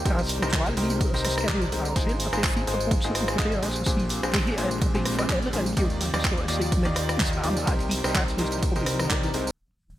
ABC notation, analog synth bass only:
X:1
M:4/4
L:1/16
Q:"Swing 16ths" 1/4=126
K:Cm
V:1 name="Analog synth bass" clef=bass
C,,3 C,,3 C,,3 C,,3 C,,2 C,,2 | A,,,3 A,,,3 A,,,3 A,,,3 A,,,2 B,,,2 | B,,,3 B,,,3 B,,,3 B,,,3 B,,,2 B,,,2 | E,,3 E,,3 E,,3 E,,3 E,,2 E,,2 |
C,,3 C,,3 C,,3 C,,3 C,,2 C,,2 |]